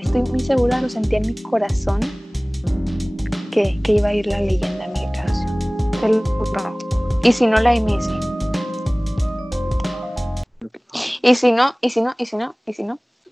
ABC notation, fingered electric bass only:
X:1
M:4/4
L:1/16
Q:"Swing 16ths" 1/4=92
K:Fm
V:1 name="Fingered electric bass" clef=bass
F,,,3 A,,, z2 A,,,2 z2 F,,,2 z2 C,,2 | F,,,3 A,,, z2 A,,,2 z2 F,,,2 z2 C,,2 | F,,,3 A,,, z2 A,,,2 z2 F,,,2 z2 C,,2 | F,,,3 A,,, z2 A,,,2 z2 F,,,2 z2 F,,,2 |]